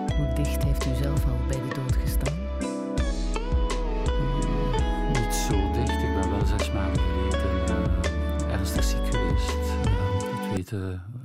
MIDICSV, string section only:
0, 0, Header, 1, 2, 480
1, 0, Start_track
1, 0, Tempo, 722892
1, 57, Time_signature, 4, 2, 24, 8
1, 7018, End_track
2, 0, Start_track
2, 0, Title_t, "String section"
2, 0, Program_c, 0, 48
2, 55, Note_on_c, 0, 64, 88
2, 55, Note_on_c, 0, 71, 71
2, 56, Note_on_c, 0, 48, 76
2, 56, Note_on_c, 0, 62, 67
2, 1957, Note_off_c, 0, 48, 0
2, 1957, Note_off_c, 0, 62, 0
2, 1957, Note_off_c, 0, 64, 0
2, 1957, Note_off_c, 0, 71, 0
2, 1977, Note_on_c, 0, 52, 80
2, 1977, Note_on_c, 0, 68, 86
2, 1978, Note_on_c, 0, 66, 69
2, 1978, Note_on_c, 0, 75, 70
2, 3640, Note_off_c, 0, 52, 0
2, 3640, Note_off_c, 0, 68, 0
2, 3641, Note_off_c, 0, 66, 0
2, 3641, Note_off_c, 0, 75, 0
2, 3655, Note_on_c, 0, 66, 91
2, 3656, Note_on_c, 0, 52, 81
2, 3656, Note_on_c, 0, 57, 74
2, 3656, Note_on_c, 0, 64, 77
2, 5795, Note_off_c, 0, 52, 0
2, 5795, Note_off_c, 0, 57, 0
2, 5795, Note_off_c, 0, 64, 0
2, 5795, Note_off_c, 0, 66, 0
2, 5815, Note_on_c, 0, 55, 83
2, 5816, Note_on_c, 0, 69, 76
2, 5816, Note_on_c, 0, 71, 85
2, 5816, Note_on_c, 0, 78, 76
2, 7018, Note_off_c, 0, 55, 0
2, 7018, Note_off_c, 0, 69, 0
2, 7018, Note_off_c, 0, 71, 0
2, 7018, Note_off_c, 0, 78, 0
2, 7018, End_track
0, 0, End_of_file